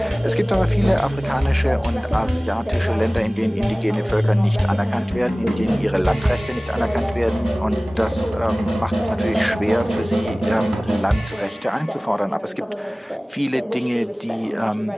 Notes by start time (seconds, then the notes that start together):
0.10 A#1, kick, hi-hat pedal, ride
0.54 A1, kick, ride
0.83 snare
0.97 C#2, kick, hi-hat pedal, ride
1.27 snare, ride
1.41 D2, kick, ride
1.84 D#2, kick, hi-hat pedal, ride
2.13 kick, ride
2.28 E2, kick, ride
2.72 F2, kick, hi-hat pedal, ride
3.02 snare, ride
3.16 G2, kick, ride
3.62 A#2, kick, hi-hat pedal, ride
3.94 ride
4.09 A2, kick, ride
4.59 G2, kick, hi-hat pedal, ride
4.93 ride
5.10 E2, high tom
5.28 high tom
5.47 high tom
5.66 C#2, snare, hi-hat pedal
6.05 kick, crash
6.25 D2, kick, crash
6.67 floor tom
6.76 snare
6.84 floor tom
6.96 snare
7.11 floor tom
7.27 snare
7.36 floor tom
7.44 snare
7.55 floor tom
7.71 snare
7.87 floor tom
7.98 snare
8.06 floor tom
8.16 snare
8.32 floor tom
8.47 snare
8.58 floor tom
8.66 snare
8.75 floor tom
8.91 snare
9.07 floor tom
9.19 snare
9.28 floor tom
9.36 snare
9.52 floor tom
9.67 snare
9.80 floor tom
9.89 snare
9.96 floor tom
10.11 snare
10.27 floor tom
10.41 snare
10.50 floor tom
10.59 snare
10.73 floor tom
10.88 snare
11.11 kick, crash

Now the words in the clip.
Es gibt aber viele afrikanische und asiatische Länder, in denen indigene Völker nicht anerkannt werden, in denen ihre Landrechte nicht anerkannt werden. Und das ähm, macht es natürlich schwer für sie, Landrechte einzufordern. Aber es gibt viele Dinge, die